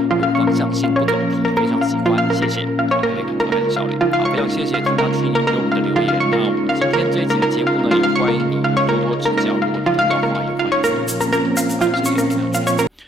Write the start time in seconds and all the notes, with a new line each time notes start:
Already playing: A#2 F3 A#3 C#4
0.11 F4, closed hi-hat
0.23 F5, closed hi-hat
0.35 C#6, closed hi-hat
0.47 A#4, closed hi-hat
0.59 closed hi-hat
0.72 closed hi-hat
0.84 F5, closed hi-hat
0.96 C#5, closed hi-hat
1.08 A#4, closed hi-hat
1.21 closed hi-hat
1.33 closed hi-hat
1.45 A#4, closed hi-hat
1.57 A#4, closed hi-hat
1.69 closed hi-hat
1.81 F5, closed hi-hat
1.94 closed hi-hat
2.06 F4, closed hi-hat
2.18 F5, closed hi-hat
2.30 A#4, closed hi-hat
2.42 A#4, closed hi-hat
2.54 closed hi-hat
2.67 closed hi-hat
2.79 F5, closed hi-hat
2.91 C#5, closed hi-hat
3.03 C#3 G#3 D#4 F4 A#4, closed hi-hat
3.16 closed hi-hat
3.28 closed hi-hat
3.40 A#4, closed hi-hat
3.52 A#4, closed hi-hat
3.64 closed hi-hat
3.76 F5, closed hi-hat
3.89 closed hi-hat
4.01 F4, closed hi-hat
4.13 F5, closed hi-hat
4.25 C#6, closed hi-hat
4.38 A#4, closed hi-hat
4.50 closed hi-hat
4.62 closed hi-hat
4.74 F5, closed hi-hat
4.86 C#5, closed hi-hat
4.98 A#4, closed hi-hat
5.11 closed hi-hat
5.23 closed hi-hat
5.35 A#4, closed hi-hat
5.47 A#4, closed hi-hat
5.60 closed hi-hat
5.72 F5, closed hi-hat
5.84 closed hi-hat
5.96 F4, closed hi-hat
6.08 F5, closed hi-hat
6.20 C#6, closed hi-hat
6.33 A#4, closed hi-hat
6.45 closed hi-hat
6.57 closed hi-hat
6.69 F5, closed hi-hat
6.81 C#5, closed hi-hat
6.93 A#4, closed hi-hat
7.06 closed hi-hat
7.18 closed hi-hat
7.30 A#4, closed hi-hat
7.42 A#4, closed hi-hat
7.55 closed hi-hat
7.67 F5, closed hi-hat
7.79 closed hi-hat
7.91 F4, closed hi-hat
8.03 F5, closed hi-hat
8.15 C#6, closed hi-hat
8.28 A#4, closed hi-hat
8.40 closed hi-hat
8.52 closed hi-hat
8.64 F5, closed hi-hat
8.77 C#5, closed hi-hat
8.89 A#4, closed hi-hat
9.01 closed hi-hat
9.13 closed hi-hat
9.25 A#4, closed hi-hat
9.37 A#4, closed hi-hat
9.50 closed hi-hat
9.62 F5, closed hi-hat
9.74 closed hi-hat
9.86 F4, closed hi-hat
9.99 F5, closed hi-hat
10.11 C#6, closed hi-hat
10.23 A#4, closed hi-hat
10.35 closed hi-hat
10.47 closed hi-hat
10.59 F5, closed hi-hat
10.72 C#5, closed hi-hat
10.84 A#2 F3 C4 C#4 A#4, closed hi-hat, shaker
10.96 closed hi-hat
11.08 closed hi-hat, shaker
11.21 A#4, closed hi-hat, shaker
11.33 A#4, closed hi-hat, shaker
11.45 closed hi-hat
11.57 F5, closed hi-hat, shaker
11.69 closed hi-hat, shaker
11.81 F4, closed hi-hat, shaker
11.94 F5, closed hi-hat
12.05 C#6, closed hi-hat, shaker
12.18 A#4, closed hi-hat, shaker
12.30 closed hi-hat, shaker
12.42 closed hi-hat
12.54 F5, closed hi-hat, shaker
12.67 C#5, closed hi-hat, shaker
12.78 A#4, closed hi-hat, shaker